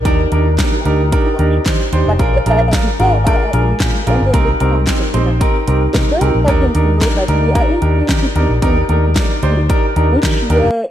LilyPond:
<<
  \new Staff \with { instrumentName = "Grand piano" } { \time 4/4 \key ees \major \tempo 4 = 112 <d' ees' g' bes'>16 r16 <d' ees' g' bes'>16 r16 <d' ees' g' bes'>16 r16 <d' ees' g' bes'>16 r16 <d' ees' g' bes'>16 r16 <d' ees' g' bes'>16 r16 <d' ees' g' c''>16 r16 <d' ees' g' c''>16 r16 | <d' f' aes' bes'>16 r16 <d' f' aes' bes'>16 r16 <d' f' aes' bes'>16 r16 <d' f' aes' bes'>16 r16 <d' f' aes' bes'>16 r16 <d' f' aes' bes'>16 r16 <d' f' aes' bes'>16 r16 <d' f' aes' bes'>16 r16 | <c' ees' g' bes'>16 r16 <c' ees' g' bes'>16 r16 <c' ees' g' bes'>16 r16 <c' ees' g' c''>16 r16 <c' ees' g' bes'>16 r16 <c' ees' g' bes'>16 r16 <c' ees' g' bes'>16 r16 <c' ees' g' bes'>16 r16 | <d' ees' g' bes'>16 r16 <d' ees' g' bes'>16 r16 <d' ees' g' bes'>16 r16 <d' ees' g' bes'>16 r16 <d' ees' g' bes'>16 r16 <d' ees' g' bes'>16 r16 <d' ees' g' bes'>16 r16 <d' ees' g' bes'>16 r16 |
<d' ees' g' bes'>16 r16 <d' ees' g' bes'>16 r16 <d' ees' g' bes'>16 r16 <d' ees' g' c''>16 r16 <d' ees' g' bes'>16 r16 <d' ees' g' bes'>16 r16 <d' ees' g' bes'>16 r16 <d' ees' g' bes'>16 r16 | }
  \new Staff \with { instrumentName = "Fingered electric bass" } { \clef bass \time 4/4 \key ees \major ees,8 ees,8. r16 d,8. r16 ees,8 ees16 r16 ees,16 f,,16 | r8 bes,,8. r16 aes,,8. r16 bes,,8 bes,16 r16 bes,,16 g,,16 | c,8 c,8. r16 bes,,8. r16 c,8 c16 r16 c,16 bes,,16 | ees,8 ees,8. r16 d,8. r16 ees,8 ees16 r16 ees,16 bes,,16 |
ees,8 ees,8. r16 d,8. r16 ees,8 ees16 r16 ees,16 f,,16 | }
  \new DrumStaff \with { instrumentName = "Drums" } \drummode { \time 4/4 <hh bd>8 hh8 <hc hh bd sn>8 hh8 <hh bd>8 hh8 <hc hh bd sn>8 hh8 | <hh bd>8 hh8 <hc hh bd sn>8 hh8 <hh bd>8 hh8 <hc hh bd sn>8 hh8 | <hh bd>8 hh8 <hc hh bd sn>8 hh8 <hh bd>8 hh8 <hc hh bd sn>8 hh8 | <hh bd>8 hh8 <hc hh bd sn>8 hh8 <hh bd>8 hh8 <hc hh bd sn>8 hh8 |
<hh bd>8 hh8 <hc hh bd sn>8 hh8 <hh bd>8 hh8 <hc hh bd sn>8 hh8 | }
>>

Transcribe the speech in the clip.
would be would be would be watching. But uh, uh before uh, uh, we we end on this point, Sakina, it's very important to note that we are in 2015-2016, which year